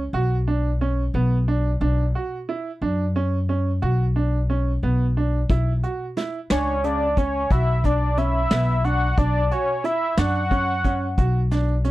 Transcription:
0.13 B1 F#4
0.48 D4
0.81 C#4
1.14 B1 B3
1.48 D4
1.81 B1 D4
2.15 F#4
2.49 E4
2.82 F#2 D4
3.16 C#4
3.49 C#4
3.82 B1 F#4
4.16 D4
4.50 C#4
4.83 B1 B3
5.17 D4
5.49 B1 E4, kick, closed hi-hat
5.83 F#4, closed hi-hat
6.17 E4, snare, closed hi-hat
6.50 C#2 D4 C#5 G#5, snare, closed hi-hat
6.84 C#3 D5 A5, closed hi-hat
7.17 C#4 C#5 G#5, kick, closed hi-hat
7.50 B1 F#4 E5 B5, kick, closed hi-hat
7.84 D4 D5 A5, kick, closed hi-hat
8.18 C#4 E5 B5, closed hi-hat
8.51 B1 B3, snare, closed hi-hat
8.84 D4 F#5 C#6, closed hi-hat
9.18 B1 D4 D5 A5, kick, closed hi-hat
9.51 F#4 C#5 G#5, closed hi-hat
9.84 E4 E5 B5, closed hi-hat
10.17 F#2 D4 F#5 C#6, snare, closed hi-hat
10.51 C#4, kick, closed hi-hat
10.84 C#4, kick, closed hi-hat
11.18 B1 F#4, kick, closed hi-hat
11.51 D4, snare, closed hi-hat
11.84 C#4, closed hi-hat

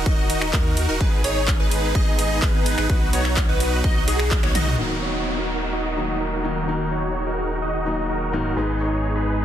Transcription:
Already playing: D#3 D#4 F#4 A#4
0.06 D#1 D#4 F#4 D#5, kick, ride
0.30 open hi-hat, ride
0.42 finger snap
0.53 D#2 D#4 F#4 A#4, kick, clap, ride
0.77 open hi-hat, ride
0.89 D#1 D#4 F#4 A#4
1.01 G#1 G#3 B3 D#4 G#4 B4, kick, ride
1.24 G#1 D#4 G#4 C#5, open hi-hat, ride
1.48 kick, clap, ride
1.60 G#1 D#4 G#4 B4
1.71 open hi-hat, ride
1.95 G#1 D#4 G#4 D#5, kick, ride
2.19 open hi-hat, ride
2.42 G#1 D#4 B4, kick, clap, ride
2.66 open hi-hat, ride
2.78 G#1 D#4 G#4 B4, finger snap
2.90 B1 F#3 D#4 F#4 B4, kick, ride
3.13 B1 D#4 F#4 C#5, open hi-hat, ride
3.25 finger snap, clap
3.37 kick, clap, ride
3.49 B1 D#4 F#4 B4
3.60 open hi-hat, ride
3.84 B1 D#4 F#4 D#5, kick, ride
4.08 B1 D#4 F#4 G#4, open hi-hat, ride
4.19 finger snap
4.31 kick, clap, ride
4.43 B1 D#4 F#4 C#5, finger snap, high tom
4.55 B1 D#4 F#4 D#5, open hi-hat, mid tom, ride
4.67 mid tom
4.77 D#1 D#3 F#3 A#3 D#4 F#4 A#4, downlifter
5.02 D#4 F#4 C#5
5.38 D#4 F#4 A#4
5.73 D#4 F#4 D#5
5.96 D#3 F#3 A#3 D#4
6.20 D#4 F#4 A#4
6.43 D#3 F#3 A#3 D#4
6.56 D#4 F#4 A#4
6.66 D#3 F#3 A#3 D#4 F#4 G#4 A#4
6.91 D#4 F#4 C#5
7.26 D#4 F#4 A#4
7.62 D#4 F#4 D#5
7.85 D#3 F#3 A#3 D#4
8.09 D#4 F#4 A#4
8.32 G#2 D#3 F#3 A#3 D#4
8.45 D#4 F#4 A#4
8.55 G#1 G#2 D#3 G#3 B3 D#4 G#4 B4, riser
8.80 D#4 G#4 C#5
9.16 D#4 G#4 B4

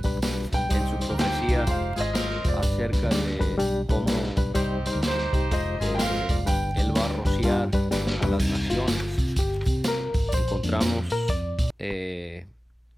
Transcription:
0.03 B1 G3 D4 B4, kick, closed hi-hat, tambourine
0.22 G3 D4 B4, snare, closed hi-hat, tambourine
0.52 B1 G3 D4 B4 G5, kick, closed hi-hat, tambourine
0.69 C2 G3 C4 D#4 G4 C5, kick, closed hi-hat, tambourine
1.00 G3 D#4 C5, closed hi-hat, tambourine
1.09 D2 D#4 G4 A#4
1.18 G3 D#4 G4 C5 G5, snare, closed hi-hat, tambourine
1.34 snare
1.49 C2 G3 D#4 F4, kick, closed hi-hat, tambourine
1.67 F1 G#3 F4 C5 F5, kick, closed hi-hat, tambourine
1.96 G#1 G#3 C4 F4 G#4 C5, closed hi-hat, tambourine
2.00 D#5
2.14 G#3 C4 F4 A#4 C5, snare, closed hi-hat, tambourine
2.30 snare
2.44 F1 G#3 F4 C5 D5, kick, closed hi-hat, tambourine
2.63 G1 G3 D4 B4, kick, closed hi-hat, tambourine
2.91 G3 D4 B4, kick, snare, closed hi-hat, tambourine
3.03 D2
3.11 G3 D4 D5, snare, closed hi-hat, tambourine
3.26 snare
3.39 G1 G3 D4 B4, kick, closed hi-hat, tambourine
3.57 B1 G3 D4 G4, closed hi-hat, tambourine
3.89 B1 G3 D4 B4, kick, closed hi-hat, tambourine
4.06 G3 D4 B4, snare, closed hi-hat, tambourine
4.24 snare
4.36 B1 G3 D4 B4, kick, closed hi-hat, tambourine
4.54 C2 G3 C4 D#4 G4 C5, kick, closed hi-hat, tambourine
4.86 G3 D#4 C5, closed hi-hat, tambourine
4.92 D2 D#4 G4 A#4
5.02 G3 D#4 G4 C5, snare, closed hi-hat, tambourine
5.08 C5
5.18 snare
5.33 C2 G3 D#4 G4, kick, closed hi-hat, tambourine
5.51 F1 G#3 F4 C5 D#5, kick, closed hi-hat, tambourine
5.80 G#1 G#3 C4 F4 G#4 A#4, closed hi-hat, tambourine
5.95 F4 G5
5.99 G#3 C4 F4 A#4 C5 F5, snare, closed hi-hat, tambourine
6.15 snare
6.29 F1 G#3 F4 D5, kick, closed hi-hat, tambourine
6.45 G1 G3 D4 B4 G5, kick, closed hi-hat, tambourine
6.77 G3 D4 D5, kick, closed hi-hat, tambourine
6.87 D2
6.95 G3 D4 B4, snare, closed hi-hat, tambourine
7.25 G1 G3 D4 B4, kick, closed hi-hat, tambourine
7.43 G2 G3 D4 F4, kick, closed hi-hat, tambourine
7.73 G2 G3 D4 B4, kick, closed hi-hat, tambourine
7.91 G1 G3 D4 B4, snare, tambourine
8.07 snare
8.21 B1 G3 D4 B4, floor tom, tambourine
8.39 C2 G3 C4 D#4, kick, crash, tambourine
8.55 closed hi-hat
8.69 G1 F4, closed hi-hat, tambourine
8.88 G1, snare, closed hi-hat, tambourine
9.18 C3, kick, closed hi-hat, tambourine
9.36 G1 G4, kick, closed hi-hat, tambourine
9.65 C3, kick, closed hi-hat, tambourine
9.84 A#4, snare, closed hi-hat, tambourine
10.14 G#1, kick, open hi-hat, tambourine
10.29 D5, tambourine
10.33 A#1 C5, kick, closed hi-hat
10.48 closed hi-hat
10.63 F2 F3 A#3 D4, closed hi-hat, tambourine
10.80 F2, snare, closed hi-hat, tambourine
11.10 A#2 A#4, closed hi-hat, tambourine
11.28 F2 D5, kick, closed hi-hat, tambourine
11.59 A#2, kick, closed hi-hat, tambourine

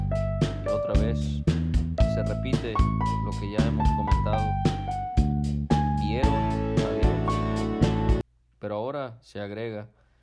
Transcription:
Already playing: G1
0.11 E5, closed hi-hat
0.41 snare, closed hi-hat
0.66 D5, closed hi-hat
0.94 D2, kick, closed hi-hat
1.21 closed hi-hat
1.47 E2, snare, closed hi-hat
1.74 kick, closed hi-hat
1.98 A1 E5, kick, closed hi-hat
2.26 closed hi-hat
2.53 snare, closed hi-hat
2.75 A1 C#6, kick, closed hi-hat
3.01 B5
3.06 closed hi-hat
3.32 closed hi-hat
3.58 D2, snare, closed hi-hat
3.80 A5
3.85 kick, closed hi-hat
4.07 G1 B5
4.11 kick, closed hi-hat
4.33 G5
4.38 closed hi-hat
4.65 snare, closed hi-hat
4.88 F#5, closed hi-hat
5.17 D2, kick, closed hi-hat
5.44 closed hi-hat
5.70 D2 G#5, snare, closed hi-hat
5.97 closed hi-hat
6.23 A1 A2 E3 A3 C#4 E4 A4 C#5 A5, kick, closed hi-hat
6.50 A3 C#4 A4, closed hi-hat
6.77 E3 A3 C#4 E4 A4 C#5, snare, closed hi-hat
7.01 A1 A2 F#3 A3 F#4 A4 D5, kick, closed hi-hat
7.07 A3 D4
7.28 A2 C#6, closed hi-hat
7.32 D3 A3 D4 F#4
7.56 D4 F#4, closed hi-hat
7.60 A3
7.80 A1 A2 D3 F#3 A3 F#4 A4 D5, snare, closed hi-hat
7.85 D4 F#4
8.09 D4 F#4, kick, closed hi-hat
8.13 A3

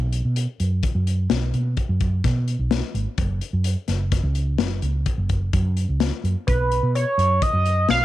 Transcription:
Already playing: B1
0.13 closed hi-hat
0.25 B2
0.36 closed hi-hat
0.60 F#2, closed hi-hat
0.83 kick, closed hi-hat
0.95 F#2
1.07 closed hi-hat
1.30 B1, snare, closed hi-hat
1.54 B2, closed hi-hat
1.77 kick, closed hi-hat
1.89 F#2
2.00 kick, closed hi-hat
2.24 B2, kick, snare, closed hi-hat
2.48 closed hi-hat
2.59 B1
2.71 snare, closed hi-hat
2.94 G#1, closed hi-hat
3.18 F#1, kick, closed hi-hat
3.41 closed hi-hat
3.53 F#2
3.64 closed hi-hat
3.88 F#1, snare, closed hi-hat
4.12 kick, snare, closed hi-hat
4.23 C#2
4.35 closed hi-hat
4.58 F#1, snare, closed hi-hat
4.82 C#2, closed hi-hat
5.06 kick, closed hi-hat
5.18 F#1
5.29 kick, closed hi-hat
5.53 F#2, kick, closed hi-hat
5.77 closed hi-hat
5.89 C#2
6.00 snare, closed hi-hat
6.24 F#2, closed hi-hat
6.47 B1 B4, kick, closed hi-hat
6.72 closed hi-hat
6.83 B2
6.95 C#5, closed hi-hat
7.18 F#2, closed hi-hat
7.42 D#5, kick, closed hi-hat
7.53 F#2
7.66 closed hi-hat
7.89 B1 F5, snare, closed hi-hat

